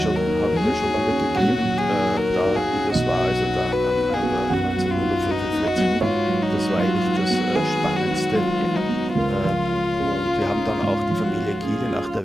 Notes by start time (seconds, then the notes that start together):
Already playing: D#2 F#3 A#3 F#4 C#5 D#5
0.01 F#3
0.16 A#4
0.27 D#4
0.54 F#4 G#4
0.82 D#4
0.94 C#5
1.09 C#4
1.35 A#2 F#4 F#5
1.63 F#3
1.78 G#4
1.91 D#4
2.16 F#4 A#4
2.44 D#4
2.55 G#4 F5
2.70 C#4
2.92 B1 B3 F#4 B4 D#5
3.21 F#3
3.47 D#4
3.72 F#4 B4
3.98 D#4
4.10 G#4 F5
4.23 B3
4.50 F#2 F#4 F#5
4.76 F#3
4.90 F4
5.01 D#4
5.27 D#4 F#4
5.53 D#4
5.63 F#4 D#5
5.77 B3
6.01 G#2 F#3 G#3 F4 F#4 C#5
6.27 F#3
6.42 D#4
6.53 D#4
6.78 F#3 F4
7.04 D#4
7.16 F#4
7.30 B3
7.55 D#3 G#4 B4
7.81 F#3
7.96 F#4
8.08 D#4
8.33 F#3 F4
8.61 D#4
8.76 D#4
8.89 B3
9.15 C#2 F4 A#4 C#5 F5
9.43 F3
9.72 F4
10.00 C#4 F4 G#4
10.26 F4
10.42 D#4
10.55 C#4
10.82 G#2 F4
11.10 F3
11.24 F#4
11.37 F4
11.63 C#4 G#4
11.91 F4
12.05 F4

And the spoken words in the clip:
schon, habe mhm. ich ja schon wiedergegeben, mhm. äh, da wie das war, also da an, an der 1945. Mhm. Das war eigentlich das äh, Spannendste. Ja. Äh, und wir haben dann auch die Familie Kiele nach der